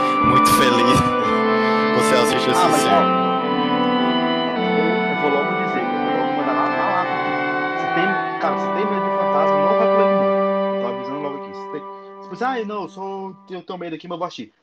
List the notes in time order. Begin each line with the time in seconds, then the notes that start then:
Already playing: D3 C4 G4 D6
0.19 A2 D4 B4
0.70 B2 C4
0.97 B3
1.21 C3 A3 A4 C6
1.75 D3
2.28 E3 C4 G4 G5
2.84 F#3
3.40 D3 B3 B4 B5
3.97 E3 G4
4.55 F#3 A3 A4 F#5
5.15 E3 G3 B4
5.48 C5
5.76 D3 B3 G5
6.08 C4
6.39 C3 D4 A5
6.72 E4
7.05 D3 F#4 F#5
7.73 E3 G5
8.08 A5
8.42 G3 G4 D5 B5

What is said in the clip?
muito feliz, você assiste esse ah, mas, filme. Ó, ó, ó, eu, vou, eu vou logo dizer, eu vou logo mandar na, na lata aqui. Se tem, cara, se tem medo de fantasma, não vai pro Lake Mungo. Eu tô avisando logo aqui. Se, tem, você ah, não, eu, sou, eu tenho medo aqui, mas eu vou assistir.